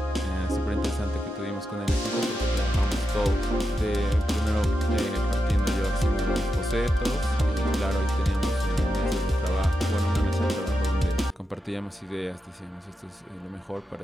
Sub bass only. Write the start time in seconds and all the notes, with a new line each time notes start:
Already playing: C#2
2.40 A#1
2.74 A#1
2.91 A#1
3.09 F1
3.78 A#1
4.12 D2
4.29 D2
5.15 A#1
5.50 A#1
5.67 A#1
5.84 F1
6.53 A#1
6.71 F1
6.88 F1
7.22 C2
7.91 C2
8.26 C2
8.43 C2
8.60 G1
9.29 C2
9.64 D#2
9.81 F2
10.67 C2
11.01 C2
11.19 C2